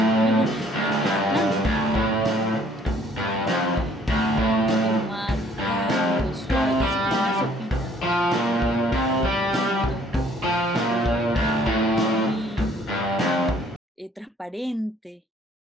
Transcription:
0.00 0.43 A2 loud
0.44 0.68 D2 medium
0.44 snare medium
0.60 snare medium
0.75 1.04 D2 loud
0.90 snare medium
1.05 1.64 G2 medium
1.05 snare loud
1.35 snare loud
1.50 snare medium
1.65 1.94 D2 loud
1.65 kick loud
1.65 open hi-hat medium
1.95 2.55 A2 medium
1.95 kick medium
2.25 snare loud
2.25 open hi-hat medium
2.56 2.80 D2 medium
2.86 3.11 D2 medium
2.86 kick loud
2.86 open hi-hat medium
3.17 3.46 G2 loud
3.47 3.77 F2 medium
3.47 snare loud
3.47 open hi-hat medium
3.77 4.02 D2 medium
3.77 kick medium
4.07 4.38 D2 loud
4.07 kick loud
4.07 open hi-hat medium
4.38 4.98 A2 loud
4.38 kick medium
4.68 snare loud
4.68 open hi-hat medium
4.99 5.23 D2 medium
5.29 5.53 D2 medium
5.29 kick loud
5.29 open hi-hat medium
5.59 5.88 G2 medium
5.89 6.18 F2 medium
5.89 snare loud
5.89 open hi-hat medium
6.19 6.44 D2 medium
6.19 kick medium
6.50 6.79 C3 loud
6.50 kick loud
6.50 open hi-hat medium
6.80 7.40 G3 loud
6.80 kick medium
7.10 snare loud
7.10 open hi-hat medium
7.41 7.65 C3 medium
7.71 7.96 C3 medium
7.71 kick loud
7.71 open hi-hat medium
8.03 8.31 F3 loud
8.31 8.92 A#2 loud
8.31 snare loud
8.31 open hi-hat medium
8.62 kick medium
8.92 9.22 C3 medium
8.92 kick loud
8.92 open hi-hat medium
9.23 9.83 G3 loud
9.23 kick medium
9.53 snare loud
9.53 open hi-hat medium
9.83 10.08 C3 medium
9.83 kick medium
10.14 10.38 C3 medium
10.14 kick loud
10.14 open hi-hat medium
10.44 10.73 F3 medium
10.74 11.34 A#2 medium
10.74 snare loud
10.74 open hi-hat medium
11.06 kick medium
11.36 11.66 D2 loud
11.36 kick loud
11.36 open hi-hat medium
11.66 12.25 A2 medium
11.66 kick medium
11.97 snare loud
11.97 open hi-hat medium
12.28 12.51 D2 medium
12.58 12.81 D2 medium
12.58 kick loud
12.58 open hi-hat medium
12.89 13.17 G2 loud
13.19 13.47 F2 medium
13.19 snare loud
13.19 open hi-hat medium
13.49 13.72 D2 medium
13.49 kick medium

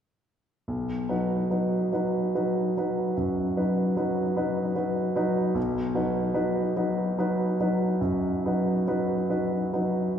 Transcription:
0.68 1.08 B1 soft
1.09 1.48 F#3 soft
1.09 1.47 D#4 soft
1.09 1.48 B4 soft
1.50 1.89 F#3 soft
1.50 1.89 D#4 soft
1.50 1.89 B4 soft
1.92 2.31 F#3 soft
1.92 2.31 D#4 soft
1.92 2.31 B4 soft
2.35 2.72 F#3 soft
2.35 2.73 D#4 soft
2.35 2.72 B4 soft
2.77 3.13 F#3 soft
2.77 3.13 D#4 soft
2.77 3.14 B4 soft
3.17 3.56 F#2 soft
3.57 3.93 F#3 soft
3.57 3.93 D#4 soft
3.57 3.93 B4 soft
3.96 4.33 F#3 soft
3.96 4.33 D#4 soft
3.96 4.33 B4 soft
4.36 4.72 F#3 soft
4.36 4.73 D#4 soft
4.36 4.73 B4 soft
4.75 5.12 F#3 soft
4.75 5.12 D#4 soft
4.75 5.12 B4 soft
5.15 5.52 F#3 soft
5.15 5.52 D#4 soft
5.15 5.52 B4 soft
5.55 5.94 B1 soft
5.94 6.32 F#3 soft
5.94 6.32 D#4 soft
5.94 6.32 B4 soft
6.34 6.72 F#3 soft
6.34 6.72 D#4 soft
6.34 6.72 B4 soft
6.76 7.14 F#3 soft
6.76 7.14 D#4 soft
6.76 7.15 B4 soft
7.18 7.56 F#3 soft
7.18 7.56 D#4 soft
7.18 7.57 B4 soft
7.60 7.99 F#3 soft
7.60 7.99 D#4 soft
7.60 7.99 B4 soft
8.01 8.43 F#2 soft
8.46 8.84 F#3 soft
8.46 8.84 D#4 soft
8.46 8.85 B4 soft
8.87 9.27 F#3 soft
8.87 9.27 D#4 soft
8.87 9.27 B4 soft
9.29 9.70 F#3 soft
9.29 9.71 D#4 soft
9.29 9.71 B4 soft
9.73 10.16 F#3 soft
9.73 10.16 D#4 soft
9.73 10.17 B4 soft

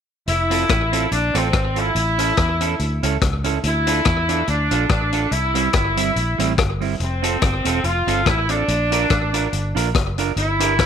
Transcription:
0.27 0.63 F1 loud
0.27 1.08 E4 medium
0.27 closed hi-hat medium
0.50 0.64 C4 medium
0.50 0.64 F4 medium
0.50 0.64 A4 medium
0.50 closed hi-hat medium
0.69 1.05 A1 medium
0.69 kick loud
0.69 cross-stick loud
0.69 closed hi-hat medium
0.92 1.05 C4 medium
0.92 1.06 F4 medium
0.92 1.06 A4 medium
0.92 closed hi-hat medium
1.11 1.31 A#1 medium
1.11 1.35 D4 medium
1.11 muted clean electric guitar stroke soft
1.11 closed hi-hat medium
1.34 1.51 A1 medium
1.34 1.47 C4 medium
1.34 1.77 C4 medium
1.34 1.48 F4 medium
1.34 1.48 A4 medium
1.34 closed hi-hat medium
1.53 1.89 G#1 loud
1.53 kick loud
1.53 cross-stick loud
1.53 closed hi-hat medium
1.75 1.89 C4 medium
1.75 3.04 E4 medium
1.75 1.90 F4 medium
1.75 1.90 A4 medium
1.75 closed hi-hat medium
1.95 2.31 A1 loud
1.95 closed hi-hat medium
2.18 2.32 C#4 medium
2.18 2.32 E4 medium
2.18 2.32 A4 medium
2.18 closed hi-hat medium
2.37 2.73 E2 medium
2.37 kick loud
2.37 cross-stick loud
2.37 closed hi-hat medium
2.61 2.74 C#4 medium
2.61 2.74 E4 medium
2.61 2.74 A4 medium
2.61 closed hi-hat medium
2.79 2.99 D2 medium
2.79 closed hi-hat medium
3.03 3.19 C#2 medium
3.03 3.16 C#4 medium
3.03 3.16 E4 medium
3.03 3.17 A4 medium
3.03 closed hi-hat medium
3.21 3.57 C#2 loud
3.21 kick loud
3.21 cross-stick medium
3.21 closed hi-hat medium
3.44 3.58 C#4 medium
3.44 3.58 E4 medium
3.44 3.59 A4 medium
3.44 closed hi-hat medium
3.63 3.99 D2 loud
3.63 4.45 E4 medium
3.63 closed hi-hat medium
3.87 4.00 D4 medium
3.87 4.00 F4 medium
3.87 4.01 A4 medium
3.87 closed hi-hat medium
4.05 4.41 E2 medium
4.05 kick loud
4.05 cross-stick loud
4.05 closed hi-hat medium
4.29 4.42 D4 medium
4.29 4.42 F4 medium
4.29 4.43 A4 medium
4.29 closed hi-hat medium
4.47 4.67 D2 loud
4.47 4.89 D4 medium
4.47 muted clean electric guitar stroke soft
4.47 closed hi-hat medium
4.71 4.87 A#1 medium
4.71 4.84 D4 medium
4.71 4.84 F4 medium
4.71 4.85 A4 medium
4.71 closed hi-hat medium
4.89 5.25 A1 loud
4.89 5.29 D4 medium
4.89 kick loud
4.89 cross-stick loud
4.89 closed hi-hat medium
5.12 5.26 D4 medium
5.12 5.26 F4 medium
5.12 5.27 A4 medium
5.12 closed hi-hat medium
5.31 5.67 C2 loud
5.31 5.73 E4 medium
5.31 closed hi-hat medium
5.54 5.68 G3 medium
5.54 5.68 C4 medium
5.54 5.68 E4 medium
5.54 closed hi-hat medium
5.73 6.10 G1 loud
5.73 6.54 E4 medium
5.73 kick loud
5.73 cross-stick loud
5.73 closed hi-hat medium
5.97 6.10 G3 medium
5.97 6.10 C4 medium
5.97 6.11 E4 medium
5.97 closed hi-hat medium
6.16 6.36 A#1 medium
6.16 closed hi-hat medium
6.38 6.55 A1 medium
6.38 6.52 G3 medium
6.38 6.52 C4 medium
6.38 6.53 E4 medium
6.38 closed hi-hat medium
6.58 6.94 G1 medium
6.58 kick loud
6.58 cross-stick loud
6.58 closed hi-hat medium
6.81 6.94 G3 medium
6.81 6.94 C4 medium
6.81 6.95 E4 medium
6.81 open hi-hat soft
7.00 7.36 F1 loud
7.00 7.81 C4 medium
7.00 closed hi-hat medium
7.22 7.36 C4 medium
7.22 7.36 F4 medium
7.22 7.37 A4 loud
7.22 closed hi-hat medium
7.42 7.62 G1 medium
7.42 kick loud
7.42 cross-stick loud
7.42 closed hi-hat medium
7.64 7.81 E1 medium
7.64 7.78 C4 medium
7.64 7.79 F4 medium
7.64 7.79 A4 medium
7.64 closed hi-hat medium
7.84 8.04 F1 medium
7.84 8.26 F4 loud
7.84 muted clean electric guitar stroke soft
7.84 closed hi-hat medium
8.07 8.23 G1 medium
8.07 8.20 C4 medium
8.07 8.21 F4 medium
8.07 8.21 A4 medium
8.07 closed hi-hat medium
8.26 8.62 A1 loud
8.26 8.50 E4 medium
8.26 muted clean electric guitar stroke soft
8.26 kick loud
8.26 cross-stick loud
8.26 closed hi-hat medium
8.49 8.62 C4 medium
8.49 9.76 D4 medium
8.49 8.63 F4 medium
8.49 8.63 A4 medium
8.49 closed hi-hat medium
8.68 9.04 A#1 loud
8.68 closed hi-hat medium
8.91 9.04 D4 medium
8.91 9.05 F4 loud
8.91 9.05 A#4 loud
8.91 closed hi-hat medium
9.10 9.46 A1 medium
9.10 kick loud
9.10 cross-stick loud
9.10 closed hi-hat medium
9.33 9.46 D4 medium
9.33 9.47 F4 medium
9.33 9.47 A#4 medium
9.33 closed hi-hat medium
9.53 9.72 G1 medium
9.53 closed hi-hat medium
9.75 9.92 A#1 loud
9.75 9.88 D4 medium
9.75 9.89 F4 medium
9.75 9.89 A#4 medium
9.75 closed hi-hat medium
9.95 10.30 F#1 medium
9.95 kick loud
9.95 cross-stick loud
9.95 closed hi-hat medium
10.18 10.31 D4 medium
10.18 10.31 F4 medium
10.18 10.32 A#4 medium
10.18 closed hi-hat medium
10.36 10.79 G1 loud
10.36 10.86 E4 medium
10.36 closed hi-hat medium
10.59 10.73 D4 medium
10.59 10.73 G4 medium
10.59 10.74 A#4 loud
10.59 closed hi-hat medium
10.79 10.86 A1 medium
10.79 kick loud
10.79 cross-stick loud
10.79 closed hi-hat medium

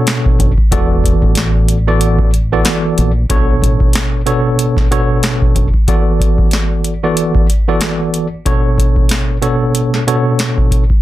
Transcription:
0.00 0.50 B2 loud
0.00 0.51 B3 medium
0.00 0.51 D4 medium
0.00 0.51 A4 medium
0.00 0.51 C#5 loud
0.07 snare loud
0.07 closed hi-hat medium
0.26 kick loud
0.39 0.54 F#1 medium
0.39 kick medium
0.39 closed hi-hat medium
0.58 kick loud
0.71 1.13 E1 loud
0.71 1.76 E3 medium
0.71 1.77 B3 medium
0.71 1.77 F#4 medium
0.71 1.77 A4 medium
0.71 1.77 D5 loud
0.71 kick loud
0.71 closed hi-hat medium
1.04 kick medium
1.04 closed hi-hat medium
1.22 2.61 A1 medium
1.22 kick medium
1.35 snare loud
1.35 snare medium
1.35 closed hi-hat loud
1.68 closed hi-hat medium
1.87 2.30 E3 medium
1.87 2.30 B3 medium
1.87 2.30 F#4 medium
1.87 2.30 A4 medium
1.87 2.30 D5 loud
2.01 closed hi-hat loud
2.19 kick loud
2.34 closed hi-hat medium
2.52 3.10 E3 loud
2.52 3.10 B3 medium
2.52 3.11 F#4 medium
2.52 3.11 A4 medium
2.52 3.11 D5 loud
2.65 snare loud
2.65 closed hi-hat medium
2.98 3.24 A#1 medium
2.98 closed hi-hat medium
3.30 3.56 B1 loud
3.30 4.20 B2 medium
3.30 4.20 B3 medium
3.30 4.20 D4 medium
3.30 4.20 A4 medium
3.30 4.20 C#5 loud
3.30 kick loud
3.30 closed hi-hat medium
3.62 3.77 A1 medium
3.62 kick medium
3.62 closed hi-hat medium
3.80 kick loud
3.93 snare loud
3.93 snare medium
3.93 closed hi-hat loud
4.26 4.86 B2 medium
4.26 4.86 B3 medium
4.26 4.86 D4 medium
4.26 4.87 A4 loud
4.26 4.87 C#5 loud
4.26 closed hi-hat medium
4.59 closed hi-hat loud
4.77 kick loud
4.77 snare soft
4.91 5.67 B2 loud
4.91 5.67 B3 medium
4.91 5.67 D4 medium
4.91 5.67 A4 medium
4.91 5.67 C#5 loud
4.91 closed hi-hat medium
5.23 snare loud
5.23 snare medium
5.23 closed hi-hat medium
5.42 kick loud
5.55 5.70 F#1 medium
5.55 kick medium
5.55 closed hi-hat medium
5.74 kick loud
5.88 6.93 E3 medium
5.88 6.93 B3 medium
5.88 6.93 F#4 medium
5.88 6.93 A4 medium
5.88 6.93 D5 medium
5.88 kick loud
5.88 closed hi-hat medium
6.20 kick medium
6.20 closed hi-hat medium
6.38 kick medium
6.51 snare loud
6.51 snare medium
6.51 closed hi-hat loud
6.84 closed hi-hat medium
7.03 7.46 E3 medium
7.03 7.46 B3 medium
7.03 7.46 F#4 medium
7.03 7.46 A4 medium
7.03 7.46 D5 loud
7.17 closed hi-hat medium
7.35 kick loud
7.50 closed hi-hat medium
7.68 8.26 E3 medium
7.68 8.26 B3 medium
7.68 8.27 F#4 medium
7.68 8.27 A4 medium
7.68 8.27 D5 loud
7.81 snare loud
7.81 snare medium
7.81 closed hi-hat medium
8.14 closed hi-hat medium
8.45 9.36 B2 medium
8.45 9.36 B3 medium
8.45 9.36 D4 medium
8.45 9.36 A4 medium
8.45 9.36 C#5 loud
8.45 kick loud
8.45 closed hi-hat medium
8.78 kick medium
8.78 closed hi-hat medium
8.96 kick medium
9.09 snare loud
9.09 snare medium
9.09 closed hi-hat loud
9.42 10.02 B2 medium
9.42 10.02 B3 medium
9.42 10.02 D4 medium
9.42 10.02 A4 medium
9.42 10.03 C#5 medium
9.42 closed hi-hat medium
9.75 closed hi-hat loud
9.94 snare soft
10.07 10.83 B2 loud
10.07 10.83 B3 medium
10.07 10.83 D4 medium
10.07 10.83 A4 medium
10.07 10.83 C#5 loud
10.07 closed hi-hat medium
10.39 snare loud
10.39 snare medium
10.39 closed hi-hat medium
10.58 kick medium
10.71 kick medium
10.71 closed hi-hat medium
10.90 kick loud

